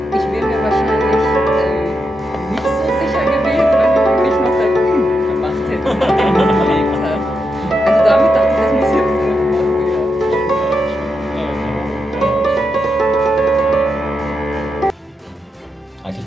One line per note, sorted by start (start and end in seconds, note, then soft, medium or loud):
0.00 2.19 D2 medium
0.00 0.18 F#4 medium
0.00 0.32 A4 medium
0.00 1.00 B4 medium
0.00 0.70 C#5 medium
0.12 0.70 G4 medium
0.42 0.87 A4 medium
0.71 3.85 G4 medium
0.88 1.12 A4 medium
1.01 1.23 B4 medium
1.13 3.96 A4 medium
1.23 2.88 B4 medium
1.35 1.53 C#5 medium
1.47 2.70 D5 medium
2.20 4.84 D2 medium
2.64 3.14 C#5 medium
2.88 3.83 B4 medium
3.14 3.33 C#5 medium
3.27 3.59 D5 medium
3.44 5.74 E5 medium
3.59 3.78 D5 medium
3.72 6.28 C#5 medium
3.83 4.45 B4 medium
3.96 4.30 A4 medium
4.05 4.24 G4 medium
4.18 6.15 F#4 medium
4.31 4.75 A4 medium
4.46 6.18 B4 medium
4.75 6.35 A4 medium
4.84 7.49 D2 medium
6.09 8.81 G4 medium
6.19 8.19 B4 medium
6.35 8.57 A4 medium
6.66 8.05 D4 medium
7.50 10.13 D2 medium
7.71 10.00 E5 medium
7.87 8.05 D5 medium
7.99 8.10 C#5 medium
8.10 8.34 C#5 medium
8.20 8.43 B4 medium
8.35 10.49 C#5 medium
8.43 10.32 B4 medium
8.57 10.20 A4 medium
8.82 8.99 G4 medium
8.93 12.18 F#4 medium
10.14 12.79 D2 medium
10.21 12.99 A4 medium
10.32 12.12 B4 medium
10.49 10.78 C#5 medium
10.72 12.27 D5 medium
12.13 12.56 B4 medium
12.21 12.50 C#5 medium
12.44 12.80 D5 medium
12.57 12.84 B4 medium
12.74 13.37 C#5 medium
12.80 14.90 D2 medium
12.84 13.13 B4 medium
13.00 13.25 A4 medium
13.13 13.47 B4 medium
13.26 14.90 A4 medium
13.38 13.58 C#5 medium
13.47 14.90 B4 medium
13.58 13.79 C#5 medium
13.73 14.90 D5 medium
14.82 14.90 G4 medium